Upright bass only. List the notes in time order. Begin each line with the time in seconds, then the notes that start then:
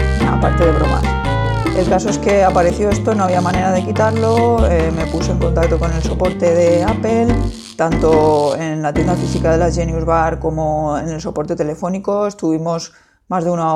Already playing: C2
0.20 C2
1.24 A1
1.65 B1
1.86 D2
2.91 G#2
3.54 G2
4.58 D2
5.00 D2
5.20 C2
6.24 G2
6.87 G2
7.28 G1
7.91 G1
8.12 G1
8.95 C2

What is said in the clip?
aparte de bromas. El caso es que apareció esto, no había manera de quitarlo, eh, me puse en contacto con el soporte de Apple, tanto en la tienda física de la Genius Bar como en el soporte telefónico. Estuvimos más de una